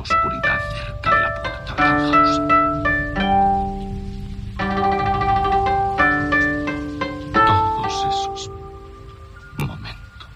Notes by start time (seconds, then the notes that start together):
Already playing: G4 A4
0.10 E5
0.43 D5
1.06 E5
1.11 D5
1.44 C5
1.78 D3 D5
2.13 E5
2.49 E5
2.85 D5
3.16 G3
3.20 G5
4.59 G3 G4
4.70 G4
4.77 G4
4.84 G4
4.91 G4
4.99 G4
5.06 G4
5.14 G4
5.21 G4
5.28 G4
5.36 G4
5.44 G4
5.52 G4
5.66 C5
5.98 D3 D5
6.32 D5
6.67 C5
7.01 C5
7.34 A2 A4
7.83 G4